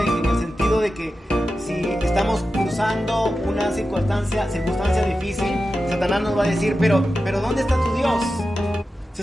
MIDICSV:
0, 0, Header, 1, 6, 480
1, 0, Start_track
1, 0, Tempo, 354400
1, 93, Time_signature, 4, 2, 24, 8
1, 11974, End_track
2, 0, Start_track
2, 0, Title_t, "Flute"
2, 0, Program_c, 0, 73
2, 103, Note_on_c, 0, 86, 91
2, 253, Note_off_c, 0, 86, 0
2, 347, Note_on_c, 0, 86, 86
2, 495, Note_off_c, 0, 86, 0
2, 824, Note_on_c, 0, 86, 113
2, 972, Note_off_c, 0, 86, 0
2, 1777, Note_on_c, 0, 86, 80
2, 1928, Note_off_c, 0, 86, 0
2, 2270, Note_on_c, 0, 75, 73
2, 2484, Note_off_c, 0, 75, 0
2, 2506, Note_on_c, 0, 77, 81
2, 2722, Note_off_c, 0, 77, 0
2, 2747, Note_on_c, 0, 77, 98
2, 3186, Note_off_c, 0, 77, 0
2, 3460, Note_on_c, 0, 79, 115
2, 3591, Note_off_c, 0, 79, 0
2, 3606, Note_on_c, 0, 75, 52
2, 3698, Note_on_c, 0, 76, 74
2, 3718, Note_off_c, 0, 75, 0
2, 4414, Note_off_c, 0, 76, 0
2, 6101, Note_on_c, 0, 76, 77
2, 6342, Note_on_c, 0, 78, 89
2, 6363, Note_off_c, 0, 76, 0
2, 6577, Note_off_c, 0, 78, 0
2, 6584, Note_on_c, 0, 78, 97
2, 7024, Note_off_c, 0, 78, 0
2, 7304, Note_on_c, 0, 79, 102
2, 7779, Note_on_c, 0, 77, 84
2, 7800, Note_off_c, 0, 79, 0
2, 8255, Note_off_c, 0, 77, 0
2, 9940, Note_on_c, 0, 80, 70
2, 10158, Note_off_c, 0, 80, 0
2, 10173, Note_on_c, 0, 82, 95
2, 10409, Note_on_c, 0, 84, 117
2, 10430, Note_off_c, 0, 82, 0
2, 10884, Note_off_c, 0, 84, 0
2, 10893, Note_on_c, 0, 82, 106
2, 11367, Note_on_c, 0, 80, 82
2, 11388, Note_off_c, 0, 82, 0
2, 11599, Note_off_c, 0, 80, 0
2, 11607, Note_on_c, 0, 80, 88
2, 11974, Note_off_c, 0, 80, 0
2, 11974, End_track
3, 0, Start_track
3, 0, Title_t, "Upright piano"
3, 0, Program_c, 1, 0
3, 92, Note_on_c, 1, 62, 98
3, 93, Note_on_c, 1, 58, 93
3, 93, Note_on_c, 1, 65, 98
3, 246, Note_off_c, 1, 58, 0
3, 246, Note_off_c, 1, 62, 0
3, 246, Note_off_c, 1, 65, 0
3, 333, Note_on_c, 1, 65, 101
3, 336, Note_on_c, 1, 58, 102
3, 338, Note_on_c, 1, 62, 83
3, 486, Note_off_c, 1, 65, 0
3, 488, Note_off_c, 1, 58, 0
3, 489, Note_off_c, 1, 62, 0
3, 813, Note_on_c, 1, 58, 104
3, 813, Note_on_c, 1, 65, 89
3, 814, Note_on_c, 1, 62, 86
3, 966, Note_off_c, 1, 58, 0
3, 966, Note_off_c, 1, 65, 0
3, 967, Note_off_c, 1, 62, 0
3, 1765, Note_on_c, 1, 58, 112
3, 1767, Note_on_c, 1, 62, 109
3, 1767, Note_on_c, 1, 65, 105
3, 1920, Note_off_c, 1, 58, 0
3, 1922, Note_off_c, 1, 62, 0
3, 1922, Note_off_c, 1, 65, 0
3, 2003, Note_on_c, 1, 62, 69
3, 2015, Note_on_c, 1, 67, 82
3, 2343, Note_off_c, 1, 62, 0
3, 2348, Note_off_c, 1, 67, 0
3, 2487, Note_on_c, 1, 62, 67
3, 2493, Note_on_c, 1, 65, 67
3, 2498, Note_on_c, 1, 70, 74
3, 2657, Note_off_c, 1, 62, 0
3, 2660, Note_off_c, 1, 65, 0
3, 2662, Note_off_c, 1, 70, 0
3, 2729, Note_on_c, 1, 62, 72
3, 2733, Note_on_c, 1, 65, 69
3, 2735, Note_on_c, 1, 67, 79
3, 2897, Note_off_c, 1, 62, 0
3, 2900, Note_off_c, 1, 65, 0
3, 2900, Note_off_c, 1, 67, 0
3, 2970, Note_on_c, 1, 62, 71
3, 2970, Note_on_c, 1, 65, 61
3, 2977, Note_on_c, 1, 70, 73
3, 3642, Note_off_c, 1, 62, 0
3, 3642, Note_off_c, 1, 65, 0
3, 3646, Note_off_c, 1, 70, 0
3, 3931, Note_on_c, 1, 59, 62
3, 3940, Note_on_c, 1, 60, 59
3, 3946, Note_on_c, 1, 67, 62
3, 4267, Note_off_c, 1, 59, 0
3, 4271, Note_off_c, 1, 60, 0
3, 4274, Note_off_c, 1, 67, 0
3, 4411, Note_on_c, 1, 59, 84
3, 4415, Note_on_c, 1, 60, 75
3, 4417, Note_on_c, 1, 64, 83
3, 4579, Note_off_c, 1, 59, 0
3, 4581, Note_off_c, 1, 60, 0
3, 4582, Note_off_c, 1, 64, 0
3, 4648, Note_on_c, 1, 59, 84
3, 4656, Note_on_c, 1, 60, 75
3, 4659, Note_on_c, 1, 62, 93
3, 4817, Note_off_c, 1, 59, 0
3, 4821, Note_off_c, 1, 60, 0
3, 4823, Note_off_c, 1, 62, 0
3, 4888, Note_on_c, 1, 60, 86
3, 4891, Note_on_c, 1, 64, 80
3, 4901, Note_on_c, 1, 66, 97
3, 5561, Note_off_c, 1, 60, 0
3, 5563, Note_off_c, 1, 64, 0
3, 5568, Note_off_c, 1, 66, 0
3, 5845, Note_on_c, 1, 59, 74
3, 5850, Note_on_c, 1, 66, 70
3, 5853, Note_on_c, 1, 69, 82
3, 6184, Note_off_c, 1, 59, 0
3, 6186, Note_off_c, 1, 66, 0
3, 6188, Note_off_c, 1, 69, 0
3, 6325, Note_on_c, 1, 59, 73
3, 6334, Note_on_c, 1, 66, 73
3, 6337, Note_on_c, 1, 69, 79
3, 6496, Note_off_c, 1, 59, 0
3, 6500, Note_off_c, 1, 66, 0
3, 6502, Note_off_c, 1, 69, 0
3, 6564, Note_on_c, 1, 59, 68
3, 6571, Note_on_c, 1, 66, 64
3, 6574, Note_on_c, 1, 69, 75
3, 6735, Note_off_c, 1, 59, 0
3, 6739, Note_off_c, 1, 66, 0
3, 6740, Note_off_c, 1, 69, 0
3, 6808, Note_on_c, 1, 59, 66
3, 6809, Note_on_c, 1, 66, 59
3, 6815, Note_on_c, 1, 71, 75
3, 7481, Note_off_c, 1, 59, 0
3, 7482, Note_off_c, 1, 66, 0
3, 7484, Note_off_c, 1, 71, 0
3, 7771, Note_on_c, 1, 60, 62
3, 7776, Note_on_c, 1, 61, 57
3, 7782, Note_on_c, 1, 68, 72
3, 8107, Note_off_c, 1, 60, 0
3, 8109, Note_off_c, 1, 61, 0
3, 8112, Note_off_c, 1, 68, 0
3, 8257, Note_on_c, 1, 60, 74
3, 8260, Note_on_c, 1, 61, 68
3, 8267, Note_on_c, 1, 68, 85
3, 8422, Note_off_c, 1, 60, 0
3, 8423, Note_off_c, 1, 61, 0
3, 8427, Note_off_c, 1, 68, 0
3, 8495, Note_on_c, 1, 60, 83
3, 8501, Note_on_c, 1, 61, 71
3, 8504, Note_on_c, 1, 63, 101
3, 8660, Note_off_c, 1, 60, 0
3, 8663, Note_off_c, 1, 61, 0
3, 8665, Note_off_c, 1, 63, 0
3, 8740, Note_on_c, 1, 61, 83
3, 8745, Note_on_c, 1, 63, 81
3, 8749, Note_on_c, 1, 67, 88
3, 9407, Note_off_c, 1, 61, 0
3, 9410, Note_off_c, 1, 63, 0
3, 9411, Note_off_c, 1, 67, 0
3, 9695, Note_on_c, 1, 58, 69
3, 9701, Note_on_c, 1, 60, 67
3, 9705, Note_on_c, 1, 67, 89
3, 10028, Note_off_c, 1, 58, 0
3, 10032, Note_off_c, 1, 60, 0
3, 10034, Note_off_c, 1, 67, 0
3, 10178, Note_on_c, 1, 58, 72
3, 10182, Note_on_c, 1, 60, 61
3, 10188, Note_on_c, 1, 62, 76
3, 10342, Note_off_c, 1, 58, 0
3, 10344, Note_off_c, 1, 60, 0
3, 10347, Note_off_c, 1, 62, 0
3, 10416, Note_on_c, 1, 58, 68
3, 10418, Note_on_c, 1, 60, 60
3, 10424, Note_on_c, 1, 67, 71
3, 10581, Note_off_c, 1, 58, 0
3, 10582, Note_off_c, 1, 60, 0
3, 10585, Note_off_c, 1, 67, 0
3, 10650, Note_on_c, 1, 58, 64
3, 10655, Note_on_c, 1, 60, 68
3, 10659, Note_on_c, 1, 63, 77
3, 11322, Note_off_c, 1, 58, 0
3, 11325, Note_off_c, 1, 60, 0
3, 11327, Note_off_c, 1, 63, 0
3, 11606, Note_on_c, 1, 56, 61
3, 11611, Note_on_c, 1, 63, 52
3, 11619, Note_on_c, 1, 67, 76
3, 11945, Note_off_c, 1, 56, 0
3, 11947, Note_off_c, 1, 63, 0
3, 11951, Note_off_c, 1, 67, 0
3, 11974, End_track
4, 0, Start_track
4, 0, Title_t, "Tenor saxophone"
4, 0, Program_c, 2, 66
4, 2261, Note_on_c, 2, 51, 65
4, 2479, Note_off_c, 2, 51, 0
4, 2500, Note_on_c, 2, 53, 72
4, 2719, Note_off_c, 2, 53, 0
4, 2733, Note_on_c, 2, 53, 79
4, 3178, Note_off_c, 2, 53, 0
4, 3463, Note_on_c, 2, 55, 73
4, 3593, Note_off_c, 2, 55, 0
4, 3602, Note_on_c, 2, 51, 56
4, 3698, Note_on_c, 2, 52, 65
4, 3718, Note_off_c, 2, 51, 0
4, 4414, Note_off_c, 2, 52, 0
4, 6087, Note_on_c, 2, 52, 64
4, 6335, Note_on_c, 2, 54, 77
4, 6355, Note_off_c, 2, 52, 0
4, 6573, Note_off_c, 2, 54, 0
4, 6579, Note_on_c, 2, 54, 87
4, 7022, Note_off_c, 2, 54, 0
4, 7306, Note_on_c, 2, 55, 83
4, 7776, Note_on_c, 2, 53, 83
4, 7796, Note_off_c, 2, 55, 0
4, 8253, Note_off_c, 2, 53, 0
4, 9925, Note_on_c, 2, 56, 60
4, 10150, Note_off_c, 2, 56, 0
4, 10165, Note_on_c, 2, 58, 80
4, 10408, Note_on_c, 2, 60, 95
4, 10428, Note_off_c, 2, 58, 0
4, 10869, Note_off_c, 2, 60, 0
4, 10877, Note_on_c, 2, 58, 92
4, 11359, Note_on_c, 2, 56, 76
4, 11380, Note_off_c, 2, 58, 0
4, 11594, Note_off_c, 2, 56, 0
4, 11602, Note_on_c, 2, 56, 86
4, 11974, Note_off_c, 2, 56, 0
4, 11974, End_track
5, 0, Start_track
5, 0, Title_t, "Upright bass"
5, 0, Program_c, 3, 32
5, 90, Note_on_c, 3, 34, 94
5, 270, Note_off_c, 3, 34, 0
5, 328, Note_on_c, 3, 34, 94
5, 508, Note_off_c, 3, 34, 0
5, 808, Note_on_c, 3, 34, 97
5, 988, Note_off_c, 3, 34, 0
5, 1771, Note_on_c, 3, 34, 94
5, 1950, Note_off_c, 3, 34, 0
5, 2724, Note_on_c, 3, 34, 92
5, 3396, Note_off_c, 3, 34, 0
5, 3450, Note_on_c, 3, 33, 88
5, 4572, Note_off_c, 3, 33, 0
5, 4650, Note_on_c, 3, 38, 91
5, 5097, Note_off_c, 3, 38, 0
5, 5123, Note_on_c, 3, 33, 58
5, 5350, Note_off_c, 3, 33, 0
5, 5367, Note_on_c, 3, 31, 86
5, 6491, Note_off_c, 3, 31, 0
5, 6565, Note_on_c, 3, 38, 83
5, 7237, Note_off_c, 3, 38, 0
5, 7280, Note_on_c, 3, 34, 87
5, 8407, Note_off_c, 3, 34, 0
5, 8484, Note_on_c, 3, 33, 85
5, 9156, Note_off_c, 3, 33, 0
5, 9208, Note_on_c, 3, 32, 86
5, 10331, Note_off_c, 3, 32, 0
5, 10410, Note_on_c, 3, 39, 91
5, 11080, Note_off_c, 3, 39, 0
5, 11128, Note_on_c, 3, 41, 82
5, 11974, Note_off_c, 3, 41, 0
5, 11974, End_track
6, 0, Start_track
6, 0, Title_t, "Drums"
6, 87, Note_on_c, 9, 56, 99
6, 89, Note_on_c, 9, 75, 95
6, 90, Note_on_c, 9, 63, 109
6, 90, Note_on_c, 9, 65, 100
6, 223, Note_off_c, 9, 56, 0
6, 224, Note_off_c, 9, 75, 0
6, 225, Note_off_c, 9, 63, 0
6, 226, Note_off_c, 9, 65, 0
6, 326, Note_on_c, 9, 75, 92
6, 327, Note_on_c, 9, 56, 93
6, 327, Note_on_c, 9, 63, 99
6, 328, Note_on_c, 9, 65, 115
6, 461, Note_off_c, 9, 75, 0
6, 462, Note_off_c, 9, 56, 0
6, 462, Note_off_c, 9, 63, 0
6, 464, Note_off_c, 9, 65, 0
6, 805, Note_on_c, 9, 75, 94
6, 808, Note_on_c, 9, 56, 96
6, 808, Note_on_c, 9, 63, 113
6, 808, Note_on_c, 9, 65, 104
6, 941, Note_off_c, 9, 75, 0
6, 943, Note_off_c, 9, 65, 0
6, 944, Note_off_c, 9, 56, 0
6, 944, Note_off_c, 9, 63, 0
6, 1764, Note_on_c, 9, 56, 106
6, 1766, Note_on_c, 9, 75, 104
6, 1768, Note_on_c, 9, 65, 109
6, 1772, Note_on_c, 9, 63, 99
6, 1900, Note_off_c, 9, 56, 0
6, 1901, Note_off_c, 9, 75, 0
6, 1903, Note_off_c, 9, 65, 0
6, 1908, Note_off_c, 9, 63, 0
6, 2006, Note_on_c, 9, 65, 86
6, 2010, Note_on_c, 9, 60, 64
6, 2011, Note_on_c, 9, 75, 60
6, 2014, Note_on_c, 9, 63, 28
6, 2141, Note_off_c, 9, 65, 0
6, 2146, Note_off_c, 9, 60, 0
6, 2146, Note_off_c, 9, 75, 0
6, 2150, Note_off_c, 9, 63, 0
6, 2252, Note_on_c, 9, 63, 36
6, 2254, Note_on_c, 9, 60, 31
6, 2387, Note_off_c, 9, 63, 0
6, 2389, Note_off_c, 9, 60, 0
6, 2482, Note_on_c, 9, 65, 67
6, 2485, Note_on_c, 9, 63, 93
6, 2492, Note_on_c, 9, 60, 53
6, 2618, Note_off_c, 9, 65, 0
6, 2621, Note_off_c, 9, 63, 0
6, 2627, Note_off_c, 9, 60, 0
6, 2721, Note_on_c, 9, 65, 98
6, 2729, Note_on_c, 9, 60, 31
6, 2729, Note_on_c, 9, 63, 30
6, 2729, Note_on_c, 9, 75, 58
6, 2857, Note_off_c, 9, 65, 0
6, 2864, Note_off_c, 9, 60, 0
6, 2865, Note_off_c, 9, 63, 0
6, 2865, Note_off_c, 9, 75, 0
6, 2968, Note_on_c, 9, 60, 71
6, 2973, Note_on_c, 9, 63, 34
6, 3103, Note_off_c, 9, 60, 0
6, 3108, Note_off_c, 9, 63, 0
6, 3201, Note_on_c, 9, 65, 60
6, 3215, Note_on_c, 9, 63, 32
6, 3337, Note_off_c, 9, 65, 0
6, 3350, Note_off_c, 9, 63, 0
6, 3441, Note_on_c, 9, 65, 82
6, 3441, Note_on_c, 9, 66, 73
6, 3448, Note_on_c, 9, 75, 54
6, 3452, Note_on_c, 9, 63, 81
6, 3453, Note_on_c, 9, 60, 30
6, 3453, Note_on_c, 9, 61, 74
6, 3577, Note_off_c, 9, 65, 0
6, 3577, Note_off_c, 9, 66, 0
6, 3584, Note_off_c, 9, 75, 0
6, 3588, Note_off_c, 9, 63, 0
6, 3589, Note_off_c, 9, 60, 0
6, 3589, Note_off_c, 9, 61, 0
6, 3690, Note_on_c, 9, 63, 79
6, 3696, Note_on_c, 9, 60, 36
6, 3826, Note_off_c, 9, 63, 0
6, 3831, Note_off_c, 9, 60, 0
6, 3929, Note_on_c, 9, 65, 65
6, 3930, Note_on_c, 9, 60, 63
6, 3933, Note_on_c, 9, 63, 32
6, 4065, Note_off_c, 9, 60, 0
6, 4065, Note_off_c, 9, 65, 0
6, 4069, Note_off_c, 9, 63, 0
6, 4167, Note_on_c, 9, 60, 33
6, 4169, Note_on_c, 9, 63, 38
6, 4171, Note_on_c, 9, 65, 89
6, 4171, Note_on_c, 9, 75, 59
6, 4302, Note_off_c, 9, 60, 0
6, 4305, Note_off_c, 9, 63, 0
6, 4306, Note_off_c, 9, 65, 0
6, 4306, Note_off_c, 9, 75, 0
6, 4407, Note_on_c, 9, 63, 88
6, 4407, Note_on_c, 9, 65, 65
6, 4408, Note_on_c, 9, 60, 54
6, 4542, Note_off_c, 9, 63, 0
6, 4543, Note_off_c, 9, 65, 0
6, 4544, Note_off_c, 9, 60, 0
6, 4649, Note_on_c, 9, 60, 33
6, 4649, Note_on_c, 9, 63, 35
6, 4785, Note_off_c, 9, 60, 0
6, 4785, Note_off_c, 9, 63, 0
6, 4883, Note_on_c, 9, 60, 65
6, 4885, Note_on_c, 9, 65, 96
6, 4888, Note_on_c, 9, 63, 32
6, 4888, Note_on_c, 9, 75, 61
6, 5019, Note_off_c, 9, 60, 0
6, 5020, Note_off_c, 9, 65, 0
6, 5023, Note_off_c, 9, 63, 0
6, 5024, Note_off_c, 9, 75, 0
6, 5131, Note_on_c, 9, 63, 32
6, 5266, Note_off_c, 9, 63, 0
6, 5368, Note_on_c, 9, 63, 91
6, 5370, Note_on_c, 9, 60, 30
6, 5370, Note_on_c, 9, 61, 72
6, 5370, Note_on_c, 9, 65, 64
6, 5504, Note_off_c, 9, 63, 0
6, 5505, Note_off_c, 9, 65, 0
6, 5506, Note_off_c, 9, 60, 0
6, 5506, Note_off_c, 9, 61, 0
6, 5608, Note_on_c, 9, 63, 78
6, 5612, Note_on_c, 9, 60, 34
6, 5743, Note_off_c, 9, 63, 0
6, 5747, Note_off_c, 9, 60, 0
6, 5847, Note_on_c, 9, 65, 86
6, 5848, Note_on_c, 9, 63, 31
6, 5850, Note_on_c, 9, 75, 57
6, 5852, Note_on_c, 9, 60, 64
6, 5983, Note_off_c, 9, 63, 0
6, 5983, Note_off_c, 9, 65, 0
6, 5985, Note_off_c, 9, 75, 0
6, 5987, Note_off_c, 9, 60, 0
6, 6089, Note_on_c, 9, 60, 37
6, 6089, Note_on_c, 9, 63, 35
6, 6224, Note_off_c, 9, 63, 0
6, 6225, Note_off_c, 9, 60, 0
6, 6327, Note_on_c, 9, 63, 95
6, 6327, Note_on_c, 9, 65, 66
6, 6336, Note_on_c, 9, 60, 52
6, 6462, Note_off_c, 9, 63, 0
6, 6463, Note_off_c, 9, 65, 0
6, 6471, Note_off_c, 9, 60, 0
6, 6566, Note_on_c, 9, 63, 36
6, 6568, Note_on_c, 9, 65, 93
6, 6571, Note_on_c, 9, 75, 65
6, 6575, Note_on_c, 9, 60, 32
6, 6701, Note_off_c, 9, 63, 0
6, 6704, Note_off_c, 9, 65, 0
6, 6707, Note_off_c, 9, 75, 0
6, 6710, Note_off_c, 9, 60, 0
6, 6809, Note_on_c, 9, 63, 38
6, 6815, Note_on_c, 9, 60, 62
6, 6944, Note_off_c, 9, 63, 0
6, 6950, Note_off_c, 9, 60, 0
6, 7048, Note_on_c, 9, 63, 32
6, 7053, Note_on_c, 9, 65, 68
6, 7183, Note_off_c, 9, 63, 0
6, 7188, Note_off_c, 9, 65, 0
6, 7288, Note_on_c, 9, 63, 91
6, 7294, Note_on_c, 9, 75, 55
6, 7297, Note_on_c, 9, 65, 93
6, 7298, Note_on_c, 9, 60, 29
6, 7298, Note_on_c, 9, 61, 74
6, 7423, Note_off_c, 9, 63, 0
6, 7429, Note_off_c, 9, 75, 0
6, 7433, Note_off_c, 9, 65, 0
6, 7434, Note_off_c, 9, 60, 0
6, 7434, Note_off_c, 9, 61, 0
6, 7522, Note_on_c, 9, 63, 83
6, 7536, Note_on_c, 9, 60, 38
6, 7657, Note_off_c, 9, 63, 0
6, 7672, Note_off_c, 9, 60, 0
6, 7763, Note_on_c, 9, 63, 30
6, 7772, Note_on_c, 9, 60, 65
6, 7773, Note_on_c, 9, 65, 69
6, 7898, Note_off_c, 9, 63, 0
6, 7907, Note_off_c, 9, 60, 0
6, 7908, Note_off_c, 9, 65, 0
6, 8009, Note_on_c, 9, 63, 34
6, 8010, Note_on_c, 9, 65, 97
6, 8013, Note_on_c, 9, 75, 65
6, 8014, Note_on_c, 9, 60, 35
6, 8145, Note_off_c, 9, 63, 0
6, 8146, Note_off_c, 9, 65, 0
6, 8148, Note_off_c, 9, 75, 0
6, 8149, Note_off_c, 9, 60, 0
6, 8247, Note_on_c, 9, 63, 99
6, 8250, Note_on_c, 9, 65, 66
6, 8252, Note_on_c, 9, 60, 59
6, 8382, Note_off_c, 9, 63, 0
6, 8386, Note_off_c, 9, 65, 0
6, 8387, Note_off_c, 9, 60, 0
6, 8487, Note_on_c, 9, 63, 93
6, 8498, Note_on_c, 9, 60, 36
6, 8623, Note_off_c, 9, 63, 0
6, 8633, Note_off_c, 9, 60, 0
6, 8725, Note_on_c, 9, 64, 86
6, 8729, Note_on_c, 9, 75, 57
6, 8735, Note_on_c, 9, 60, 67
6, 8735, Note_on_c, 9, 65, 74
6, 8860, Note_off_c, 9, 64, 0
6, 8865, Note_off_c, 9, 75, 0
6, 8870, Note_off_c, 9, 65, 0
6, 8871, Note_off_c, 9, 60, 0
6, 8891, Note_on_c, 9, 65, 76
6, 9027, Note_off_c, 9, 65, 0
6, 9051, Note_on_c, 9, 66, 83
6, 9186, Note_off_c, 9, 66, 0
6, 9200, Note_on_c, 9, 64, 102
6, 9213, Note_on_c, 9, 66, 79
6, 9216, Note_on_c, 9, 60, 33
6, 9216, Note_on_c, 9, 61, 69
6, 9335, Note_off_c, 9, 64, 0
6, 9349, Note_off_c, 9, 66, 0
6, 9351, Note_off_c, 9, 60, 0
6, 9351, Note_off_c, 9, 61, 0
6, 9374, Note_on_c, 9, 66, 91
6, 9445, Note_on_c, 9, 64, 88
6, 9457, Note_on_c, 9, 60, 37
6, 9510, Note_off_c, 9, 66, 0
6, 9533, Note_on_c, 9, 66, 91
6, 9580, Note_off_c, 9, 64, 0
6, 9593, Note_off_c, 9, 60, 0
6, 9668, Note_off_c, 9, 66, 0
6, 9688, Note_on_c, 9, 63, 32
6, 9689, Note_on_c, 9, 75, 59
6, 9695, Note_on_c, 9, 65, 88
6, 9698, Note_on_c, 9, 60, 64
6, 9824, Note_off_c, 9, 63, 0
6, 9824, Note_off_c, 9, 75, 0
6, 9831, Note_off_c, 9, 65, 0
6, 9833, Note_off_c, 9, 60, 0
6, 9931, Note_on_c, 9, 60, 33
6, 9934, Note_on_c, 9, 63, 38
6, 10066, Note_off_c, 9, 60, 0
6, 10069, Note_off_c, 9, 63, 0
6, 10167, Note_on_c, 9, 63, 96
6, 10168, Note_on_c, 9, 60, 53
6, 10174, Note_on_c, 9, 65, 72
6, 10303, Note_off_c, 9, 60, 0
6, 10303, Note_off_c, 9, 63, 0
6, 10309, Note_off_c, 9, 65, 0
6, 10407, Note_on_c, 9, 75, 57
6, 10408, Note_on_c, 9, 63, 34
6, 10410, Note_on_c, 9, 60, 31
6, 10417, Note_on_c, 9, 65, 92
6, 10543, Note_off_c, 9, 75, 0
6, 10544, Note_off_c, 9, 63, 0
6, 10545, Note_off_c, 9, 60, 0
6, 10552, Note_off_c, 9, 65, 0
6, 10642, Note_on_c, 9, 60, 72
6, 10648, Note_on_c, 9, 63, 35
6, 10778, Note_off_c, 9, 60, 0
6, 10783, Note_off_c, 9, 63, 0
6, 10889, Note_on_c, 9, 63, 32
6, 10889, Note_on_c, 9, 65, 57
6, 11024, Note_off_c, 9, 63, 0
6, 11024, Note_off_c, 9, 65, 0
6, 11125, Note_on_c, 9, 63, 83
6, 11128, Note_on_c, 9, 65, 99
6, 11128, Note_on_c, 9, 66, 65
6, 11129, Note_on_c, 9, 60, 29
6, 11129, Note_on_c, 9, 61, 72
6, 11130, Note_on_c, 9, 75, 59
6, 11260, Note_off_c, 9, 63, 0
6, 11264, Note_off_c, 9, 60, 0
6, 11264, Note_off_c, 9, 61, 0
6, 11264, Note_off_c, 9, 65, 0
6, 11264, Note_off_c, 9, 66, 0
6, 11266, Note_off_c, 9, 75, 0
6, 11367, Note_on_c, 9, 60, 35
6, 11370, Note_on_c, 9, 63, 81
6, 11503, Note_off_c, 9, 60, 0
6, 11505, Note_off_c, 9, 63, 0
6, 11599, Note_on_c, 9, 60, 68
6, 11604, Note_on_c, 9, 65, 67
6, 11606, Note_on_c, 9, 63, 34
6, 11735, Note_off_c, 9, 60, 0
6, 11739, Note_off_c, 9, 65, 0
6, 11742, Note_off_c, 9, 63, 0
6, 11840, Note_on_c, 9, 65, 90
6, 11843, Note_on_c, 9, 60, 34
6, 11845, Note_on_c, 9, 75, 60
6, 11974, Note_off_c, 9, 60, 0
6, 11974, Note_off_c, 9, 65, 0
6, 11974, Note_off_c, 9, 75, 0
6, 11974, End_track
0, 0, End_of_file